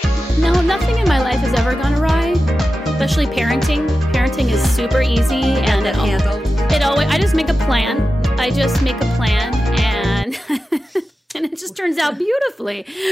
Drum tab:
CC |x---------------|----------------|----------------|----------------|
HH |xxoxxxoxxxoxxxox|xxoxxxoxxxoxxxox|xxoxxxoxxxoxxxox|xxoxxxoxxxox----|
SH |xxxxxxxxxxxxxxxx|xxxxxxxxxxxxxxxx|xxxxxxxxxxxxxxxx|xxxxxxxxxxxx----|
CP |----x-------x---|----x-------x---|----x-------x---|----x-----------|
SD |----o-------o---|----o-------o---|----o-------o---|----o-----------|
BD |o---o---o---o---|o---o---o---o---|o---o---o---o---|o---o---o-------|

CC |----------------|
HH |xxoxxxoxxxoxxxox|
SH |xxxxxxxxxxxxxxxx|
CP |----x-------x---|
SD |----o-------o---|
BD |o---o---o---o---|